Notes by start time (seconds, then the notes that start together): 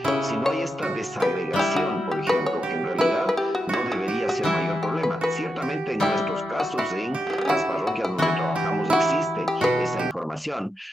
Already playing: G4
0.04 C#3 E4 C#5
0.46 C#5
0.82 F#4
1.20 G4 B4
1.53 G3 E4
1.59 G4
1.76 F#4
2.11 G4
2.27 F#4 B4
2.46 C#5
2.63 G4
2.98 E4 B4
3.29 B4
3.37 G4
3.55 F#4
3.69 F#4
3.74 E4
3.92 E4
4.08 G4
4.29 F#4
4.43 E3 E4
4.83 G4
5.03 B4
5.21 F#4 B4
5.62 G4
6.00 G3 E4 G4
6.60 F#4
6.78 E4 F#4
7.14 G4
7.27 C#3 E3
7.33 F#3
7.38 G3 B3
7.45 C#4 E4
7.50 F#4
7.87 F#4
8.04 E4
8.18 E3 E4 F#4
8.56 G4
8.90 E4 F#4
9.48 G4
9.61 B2 F#4 B4
9.99 G4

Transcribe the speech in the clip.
si no hay esta desagregación, por ejemplo, que en realidad no debería ser mayor problema. Ciertamente en nuestros casos, en las parroquias donde trabajamos existe esa información,